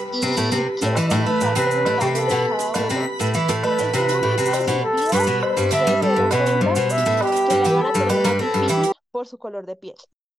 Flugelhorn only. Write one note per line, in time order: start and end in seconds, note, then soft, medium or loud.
1.27 1.55 B4 medium
1.56 1.98 B4 medium
2.01 2.08 G4 medium
2.16 2.57 A4 medium
3.64 3.92 B4 medium
3.95 4.55 B4 medium
4.54 4.83 C5 medium
4.83 5.11 A4 medium
5.13 5.40 B4 loud
5.42 5.69 C5 medium
5.72 6.03 E5 loud
6.02 6.31 A4 medium
6.32 6.63 B4 medium
6.62 6.92 C5 medium
6.91 7.23 E5 medium
7.22 7.82 G4 medium
7.81 8.09 A4 medium
8.10 8.42 B4 medium
8.40 8.69 A4 medium
8.69 8.92 G4 medium